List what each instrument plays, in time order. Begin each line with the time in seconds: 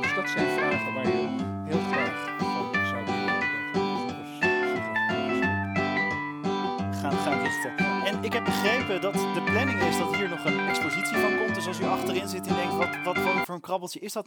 0.03 steel-string acoustic guitar D3, clean electric guitar D5
0.25 clean electric guitar B4
0.37 steel-string acoustic guitar D3 A3 C4 F#4
0.58 clean electric guitar D5
0.71 steel-string acoustic guitar A2, clean electric guitar C5
1.04 steel-string acoustic guitar D3 A3 C4 F#4
1.25 steel-string acoustic guitar C4 F#4
1.39 steel-string acoustic guitar G2
1.72 steel-string acoustic guitar D3 G3 B3 G4
1.92 steel-string acoustic guitar B3 G4, clean electric guitar D5 F5
2.06 steel-string acoustic guitar D3, clean electric guitar B4 D5
2.28 clean electric guitar G4
2.39 steel-string acoustic guitar D3 G3 B3 G4
2.60 steel-string acoustic guitar B3 G4
2.73 steel-string acoustic guitar G2, clean electric guitar D5
2.95 clean electric guitar B4
3.07 steel-string acoustic guitar D3 G3 B3 G4
3.28 steel-string acoustic guitar B3 G4, clean electric guitar D5
3.41 steel-string acoustic guitar D3, clean electric guitar B4
3.74 steel-string acoustic guitar D3 G3 B3 G4
3.95 steel-string acoustic guitar B3 G4
4.09 steel-string acoustic guitar D3
4.42 steel-string acoustic guitar D3 A3 C4 F#4, clean electric guitar A5
4.63 clean electric guitar F5
4.76 steel-string acoustic guitar A2, clean electric guitar E5
4.96 clean electric guitar A5
5.09 steel-string acoustic guitar D3 A3 C4 F#4, clean electric guitar F5
5.29 steel-string acoustic guitar C4 F#4, clean electric guitar E5
5.42 steel-string acoustic guitar G2, clean electric guitar A5
5.63 clean electric guitar G5
5.76 steel-string acoustic guitar D3 G3 B3 G4, clean electric guitar E5
5.97 steel-string acoustic guitar B3 G4, clean electric guitar B5
6.11 steel-string acoustic guitar D3
6.44 steel-string acoustic guitar D3 G3 B3 G4
6.64 steel-string acoustic guitar B3 G4
6.78 steel-string acoustic guitar G2
7.11 steel-string acoustic guitar D3 G3 B3 G4
7.32 steel-string acoustic guitar B3 G4, clean electric guitar F5
7.45 steel-string acoustic guitar D3, clean electric guitar A#5
7.66 clean electric guitar G5
7.78 steel-string acoustic guitar D3 G3 B3 G4, clean electric guitar G5
7.99 steel-string acoustic guitar B3 G4
8.13 steel-string acoustic guitar G2
8.33 clean electric guitar G4
8.46 steel-string acoustic guitar D3 G3 B3 G4, clean electric guitar A#4
8.66 steel-string acoustic guitar B3 G4, clean electric guitar D5
8.79 steel-string acoustic guitar D3, clean electric guitar F5
9.13 steel-string acoustic guitar D3 G3 B3 G4
9.47 steel-string acoustic guitar G2, clean electric guitar D5
9.67 clean electric guitar A#4
9.80 steel-string acoustic guitar D3 G3 B3 G4, clean electric guitar G4
10.01 steel-string acoustic guitar B3 G4
10.14 steel-string acoustic guitar D3, clean electric guitar F5
10.25 clean electric guitar G5
10.37 clean electric guitar F5
10.47 steel-string acoustic guitar D3 G3 B3 G4, clean electric guitar F5
10.59 clean electric guitar G5
10.68 steel-string acoustic guitar B3 G4, clean electric guitar F5
10.81 steel-string acoustic guitar D3, clean electric guitar F5
10.93 clean electric guitar F5
11.03 clean electric guitar F5
11.14 steel-string acoustic guitar D3 A3 C4 F#4, clean electric guitar D5
11.35 steel-string acoustic guitar C4 F#4
11.48 steel-string acoustic guitar A2
11.81 steel-string acoustic guitar D3 A3 C4 F#4
12.02 steel-string acoustic guitar C4 F#4
12.15 steel-string acoustic guitar G2
12.48 steel-string acoustic guitar D3 G3 B3 G4
12.69 steel-string acoustic guitar B3 G4
12.82 steel-string acoustic guitar D3, clean electric guitar F5
12.94 clean electric guitar G5
13.05 clean electric guitar F5
13.15 steel-string acoustic guitar D3 G3 B3 G4, clean electric guitar F5
13.27 clean electric guitar G5
13.36 steel-string acoustic guitar B3 G4, clean electric guitar F5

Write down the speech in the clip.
Dus dat zijn vragen waar je heel graag van zou willen dat onderzoekers zich er nog eens op gaan, gaan richten. Ja. En ik heb begrepen dat de planning is dat hier nog een expositie van komt. Dus als u achterin zit en denkt, wat, wat, wat voor een krabbeltje is dat